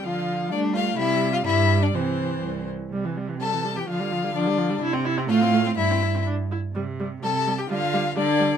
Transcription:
<<
  \new Staff \with { instrumentName = "Violin" } { \time 2/4 \key c \major \tempo 4 = 126 f''4 d''8 f''8 | e''8. f''16 e''8. d''16 | c''4. r8 | r4 a''8. g''16 |
f''4 d''4 | r4 f''4 | e''4 r4 | r4 a''8. g''16 |
f''4 d''4 | }
  \new Staff \with { instrumentName = "Violin" } { \time 2/4 \key c \major f'4 d'8 f'8 | e'8. f'16 e'8. d'16 | c'4. r8 | r4 a'8. g'16 |
f'4 d'4 | r4 f'4 | e'4 r4 | r4 a'8. g'16 |
f'4 d'4 | }
  \new Staff \with { instrumentName = "Viola" } { \clef bass \time 2/4 \key c \major f4 a4 | g4 g4 | e4. r8 | g16 e16 g16 e16 g16 e16 g16 e16 |
f16 g16 f16 g16 f16 g16 f16 g16 | e'16 c'16 e'16 c'16 a16 c'16 a16 c'16 | e'16 c'16 e'16 c'16 d'8 e'8 | g8 g8 g8 g8 |
g8 g8 g8 g8 | }
  \new Staff \with { instrumentName = "Cello" } { \clef bass \time 2/4 \key c \major d4 g4 | c4 g,4 | c4 c,4 | c2 |
d2 | c4 a,4 | g,4. r8 | c4 c4 |
d4 d4 | }
>>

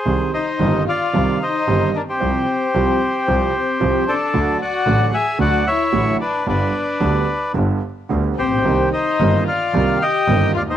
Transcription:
<<
  \new Staff \with { instrumentName = "Bandoneon" } { \time 4/4 \key c \minor \tempo 4 = 111 <aes' c''>8 <c'' ees''>4 <d'' f''>4 <c'' ees''>4 <bes' d''>16 <g' c''>16~ | <g' c''>2.~ <g' c''>8 <a' d''>8~ | <a' d''>8 <d'' fis''>4 <e'' aes''>8 <d'' fis''>8 <des'' e''>4 <b' d''>8 | <b' d''>2 r4. <g' c''>8~ |
<g' c''>8 <c'' ees''>4 <d'' f''>4 <ees'' g''>4 <d'' f''>16 <c'' ees''>16 | }
  \new Staff \with { instrumentName = "Violin section" } { \time 4/4 \key c \minor r8 ees'4 f'4 ees'4 d'16 c'16~ | c'2.~ c'8 d'8~ | d'8 fis'4 aes'8 fis'8 e'4 d'8 | d'2 r4. c'8~ |
c'8 ees'4 f'4 g'4 f'16 ees'16 | }
  \new Staff \with { instrumentName = "String section" } { \time 4/4 \key c \minor r1 | r1 | r1 | r1 |
<bes c' ees'>8 r8 <bes c' ees'>8 r8 <bes c' ees'>8 r8 <bes c' ees'>8 r8 | }
  \new Staff \with { instrumentName = "Grand piano" } { \clef bass \time 4/4 \key c \minor <c, c ees g c' g'>8 r8 <g,, g, ees g c' g'>8 r8 <c, c ees g c' g'>8 r8 <g,, g, ees g c' g'>8 r8 | <c, c f g c' g'>8 r8 <c, c f g c' g'>8 r8 <c, c f g c' g'>8 r8 <c, c f g c' g'>8 r8 | <d, d fis a fis'>8 r8 <a,, a, d fis a fis'>8 r8 <d, d fis a fis'>8 r8 <a,, a, d fis a fis'>8 r8 | <g,, g, d g b g'>8 r8 <d, d g b g'>8 r8 <g,, g, d g b g'>8 r8 <d, d g b g'>8 r32 a,,32 bes,,32 b,,32 |
<c, c ees bes c' g'>8 r8 <g,, g, ees bes c' g'>8 r8 <c, c ees bes c' g'>8 r8 <g,, g, ees bes c' g'>8 r32 d,32 ees,32 r32 | }
  \new Staff \with { instrumentName = "Double bass" } { \clef bass \time 4/4 \key c \minor c,8 r8 g,,8 r8 c,8 r8 g,,8 r8 | c,8 r8 c,8 r8 c,8 r8 c,8 r8 | d,8 r8 a,,8 r8 d,8 r8 a,,8 r8 | g,,8 r8 d,8 r8 g,,8 r8 d,8 bes,,8 |
c,8 r8 g,,8 r8 c,8 r8 g,,8 ees,8 | }
>>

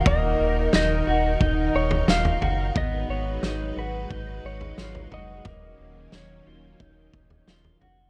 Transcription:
<<
  \new Staff \with { instrumentName = "Electric slide guitar" } { \time 4/4 \key ees \minor \tempo 4 = 89 ees''4 ees''4. des''8 f''4 | ees''8 des''4 ces''4 des''4 ees''8~ | ees''2. r4 | }
  \new Staff \with { instrumentName = "Clean electric guitar" } { \time 4/4 \key ees \minor bes4 ees'8 ges'8 ees'4 f'8 ges'8 | ces'4 ees'8 ges'8 ees'4 f'8 ges'8 | bes4 des'8 f'8 ees'4 f'8 ges'8 | }
  \new Staff \with { instrumentName = "String machine" } { \time 4/4 \key ees \minor << { <ees bes'>1 | <ges aes ces''>1 | <ees ges des'>1 | } \\ { ees'1~ | ees'1 | bes1 | } >> }
  \new Staff \with { instrumentName = "Sub bass" } { \clef bass \time 4/4 \key ees \minor ees,,8 ees,,8 ees,,8 ees,,8 ees,,8 ees,,8 ees,,8 ges,,8 | aes,,8 aes,,8 aes,,8 aes,,8 aes,,8 aes,,8 aes,,8 f,,8 | ees,,8 ees,,8 ees,,8 ees,,8 ees,,8 ees,,8 ees,,8 f,,8 | }
  \new DrumStaff \with { instrumentName = "Drums" } \drummode { \time 4/4 <bd tomfh>4 sn4 bd8. tomfh16 sn16 tomfh16 tomfh8 | <bd tomfh>4 sn4 bd8. tomfh16 sn16 tomfh16 tomfh8 | <bd tomfh>4 sn4 bd8 bd16 tomfh16 sn16 tomfh16 tomfh8 | }
>>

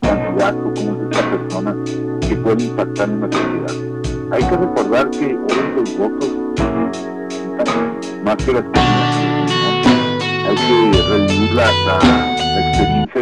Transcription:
<<
  \new Staff \with { instrumentName = "Overdriven electric guitar" } { \time 12/8 \key b \mixolydian \tempo 4. = 55 r1. | r1. | d'4 fis'8 b'8 fis'8 a'8 d''8 a'8 b'8 fis''8 fis''4 | }
  \new Staff \with { instrumentName = "Grand piano" } { \time 12/8 \key b \mixolydian <b fis' a' cis'' dis''>1. | <b fis' a' cis'' fis''>2. <fis gis' ais' cis'' e''>2. | <fis' a' fis'' cis'''>1. | }
  \new Staff \with { instrumentName = "Tonewheel organ" } { \time 12/8 \key b \mixolydian <b, cis' dis' fis' a'>1. | <b cis' dis' fis' a'>2. <fis cis' e' gis' ais'>2. | <dis b fis' a'>1. | }
  \new Staff \with { instrumentName = "Clean electric guitar" } { \clef bass \time 12/8 \key b \mixolydian <b, fis a dis'>8 r4 <b, fis a dis'>8 r2 r8 <b, fis a dis'>8 r4 | r4. <b, fis a dis'>8 r4 <fis, e ais cis'>8 r4 <fis, e ais cis'>8 r4 | <b, fis a dis'>8 r4 <b, fis a dis'>8 r2 r8 <b, fis a dis'>8 r4 | }
  \new Staff \with { instrumentName = "Upright bass" } { \clef bass \time 12/8 \key b \mixolydian r1. | r1. | b,4. a,4. fis,4. dis,4. | }
  \new DrumStaff \with { instrumentName = "Drums" } \drummode { \time 12/8 <hh bd>8 hh8 hh8 <hh ss>8 hh8 hh8 <hh bd>8 hh8 hh8 <hh ss>8 hh8 <hh bd>8 | <hh bd>8 hh8 hh8 <hh ss>8 hh8 hh8 <hh bd>8 hh8 hh8 <hh ss>8 hh8 <hh bd>8 | <cymc bd>8 hh8 hh8 <hh sn>8 hh8 <hh sn>8 <hh bd>8 hh8 hh8 <hh sn>8 hh8 <hh bd>8 | }
>>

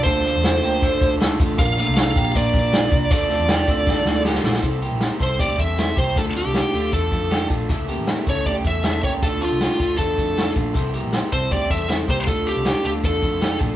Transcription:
<<
  \new Staff \with { instrumentName = "Lead electric guitar" } { \time 4/4 \key d \minor \tempo 4 = 157 c''2. r4 | f''4 f''4 d''2 | d''2. r4 | r4. c''8 d''8 e''8 e''8 c''8 |
a'8 g'4. a'4. r8 | r4. cis''8 d''8 e''8 e''8 cis''8 | a'8 f'4. a'4. r8 | r4. c''8 d''8 e''8 e''8 c''8 |
a'8 g'4 g'8 a'4. r8 | }
  \new Staff \with { instrumentName = "Clean electric guitar" } { \time 4/4 \key d \minor <d' a'>8 <a f'>8 <d' a'>8 <bes g'>8 <d' a'>4 <d' a'>8 <a f'>8 | <d' bes'>8 <a f'>8 <d' a'>8 <bes g'>8 <bes f'>4 <bes f'>4 | <a f'>8 <c' a'>8 <d' g'>8 <c' a'>8 <d' a'>4 <d' g'>8 <a f'>8 | <c' a'>8 <bes g'>4 <c' a'>8 <c' g'>8 <c' a'>8 <c' a'>8 <bes g'>8 |
<a f'>8 <c' a'>8 <d' g'>8 <a f'>8 <d' a'>4 <d' g'>8 <a f'>8 | <cis' a'>8 <bes g'>4 <cis' a'>8 <cis' g'>8 <cis' a'>8 <cis' a'>8 <bes g'>8 | <a f'>8 <c' a'>8 <d' g'>8 <a f'>8 <d' a'>4 <d' a'>8 <a f'>8 | <c' a'>8 <bes g'>4 <c' a'>8 <c' g'>8 <c' a'>8 <c' a'>8 <bes g'>8 |
<a f'>8 <c' a'>8 <d' g'>8 <a f'>8 <d' a'>4 <d' g'>8 <a f'>8 | }
  \new Staff \with { instrumentName = "Overdriven electric guitar" } { \time 4/4 \key d \minor <d a d' f' a'>4 <a d' f' a'>4 <d a d' f' a'>4 <a d' f' a'>4 | <bes, f bes d' f' bes'>8 <bes d' f' bes'>8 <bes d' f' bes'>4 <bes, f bes d' f' bes'>4 <bes d' f' bes'>4 | <d a d' f' a'>4 <a d' f' a'>4 <d a d' f' a'>4 <a d' f' a'>4 | <c e g c' e' c''>4 <g c' e' c''>8 <g c' e' c''>8 <c e g c' e' c''>4 <g c' e' c''>4 |
<d a d' f' a'>4 <a d' f' a'>8 <d' f' a'>8 <d a d' f' a'>4 <a d' f' a'>8 <d' f' a'>8 | <cis e a cis' e' a'>4 <a cis' e' a'>8 <a cis' e' a'>8 <cis e a cis' e' a'>4 <a cis' e' a'>8 <a cis' e' a'>8 | <d a d' f' a'>4 <a d' f' a'>8 <d' f' a'>8 <d a d' f' a'>4 <a d' f' a'>8 <d' f' a'>8 | <c e g c' e' c''>4 <g c' e' c''>8 <g c' e' c''>8 <c e g c' e' c''>4 <g c' e' c''>8 <g c' e' c''>8 |
<d a d' f' a'>4 <a d' f' a'>8 <d' f' a'>8 <d a d' f' a'>4 <a d' f' a'>8 <d' f' a'>8 | }
  \new Staff \with { instrumentName = "Picked electric bass" } { \clef bass \time 4/4 \key d \minor d,8. e,8. d,8 d8 d,4 a,,8 | bes,,8. c,8. bes,,8 bes,8 bes,,4 c,8 | d,8. e,8. d,8 d8 d,4 bes,,8 | c,8. bes,,8 r16 c,8 d,8 e,4 c,8 |
d,8. c,8 r16 d,8 e,8 f,4 bes,,8 | cis,8. a,,8 r16 cis,8 d,8 e,4 cis,8 | d,8. c,8 r16 d,8 e,8 f,4 bes,,8 | c,8. bes,,8 r16 c,8 d,8 e,4 c,8 |
d,8. c,8 r16 d,8 e,8 f,4 bes,,8 | }
  \new DrumStaff \with { instrumentName = "Drums" } \drummode { \time 4/4 <hh bd>8 hh8 <hh sn>8 hh8 <hh bd>8 <hh bd>8 <hh sn>8 <hh bd>8 | <hh bd>8 hh8 <hh sn>8 <hh bd>8 <hh bd>8 <hh bd>8 <hh sn>8 <hh bd>8 | <hh bd>8 hh8 <hh sn>8 <hh bd>8 <bd sn>8 sn8 sn16 sn16 sn16 sn16 | <hh bd>8 hh8 <hh sn>8 <hh bd>8 <hh bd>8 <hh bd>8 <hh sn>8 <hh bd>8 |
<hh bd>8 hh8 <hh sn>8 hh8 <hh bd>8 <hh bd>8 <hh sn>8 <hh bd>8 | <hh bd>8 hh8 <hh sn>8 <hh bd>8 <hh bd>8 <hh bd>8 <hh sn>8 <hh bd>8 | <hh bd>8 hh8 <hh sn>8 <hh bd>8 <hh bd>8 <hh bd>8 <hh sn>8 <hh bd>8 | <hh bd>8 hh8 <hh sn>8 <hh bd>8 <hh bd>8 <hh bd>8 <hh sn>8 <hh bd>8 |
<hh bd>8 hh8 <hh sn>8 hh8 <hh bd>8 <hh bd>8 <hh sn>8 <hh bd>8 | }
>>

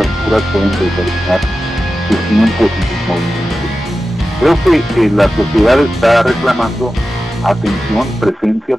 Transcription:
<<
  \new Staff \with { instrumentName = "Lead electric guitar" } { \time 4/4 \key f \dorian \tempo 4 = 86 f''4 aes''4 aes''8 aes''4 bes''8 | r1 | r1 | }
  \new Staff \with { instrumentName = "Overdriven electric guitar" } { \clef bass \time 4/4 \key f \dorian <f c' f' a'>4 <f c' f' a'>8 <f c' f' a'>8 <f c' f' a'>4 <f c' f' a'>8 <f c' f' a'>8 | <bes, f bes>4 <des aes des'>8 <bes, f>8 <aes, ees aes>8 <bes, f bes>8 <bes, f>8 <ees bes ees'>8 | <f c' f'>8 <bes, f>8 <e ces' e'>8 <bes, f>8 <bes, f bes>8 <bes, f>8 <des aes des'>8 <bes, f>8 | }
  \new Staff \with { instrumentName = "Distorted electric guitar" } { \clef bass \time 4/4 \key f \dorian <f, c f>4 <f, c f>8 <f, c f>8 <f, c f>4 <f, c f>8 <f, c f>8 | <bes, f bes>4 <des aes des'>8 <bes, f>8 <aes, ees aes>8 <bes, f bes>8 <bes, f>8 <ees bes ees'>8 | <f c' f'>8 <bes, f>8 <e ces' e'>8 <bes, f>8 <bes, f bes>8 <bes, f>8 <des aes des'>8 <bes, f>8 | }
  \new Staff \with { instrumentName = "Fingered electric bass" } { \clef bass \time 4/4 \key f \dorian f,,2 c,8 f,4 f,,8 | bes,,4 des,8 bes,,8 aes,,8 bes,,8 bes,,8 ees,8 | f,8 bes,,8 e,8 bes,,8 bes,,8 bes,,8 des,8 bes,,8 | }
  \new DrumStaff \with { instrumentName = "Drums" } \drummode { \time 4/4 <bd cymr>8 cymr8 <cymr sn>8 cymr8 <bd cymr>16 sn16 <bd cymr>8 <cymr sn>8 <cymr sn>8 | <cymc bd>8 hho16 sn16 <hho sn>8 hho8 <hho bd>8 <hho bd>8 <hho sn>8 <hho bd>8 | <hho bd>8 hho8 <hho sn>8 hho8 <hho bd>8 hho8 <hho sn>8 hho8 | }
>>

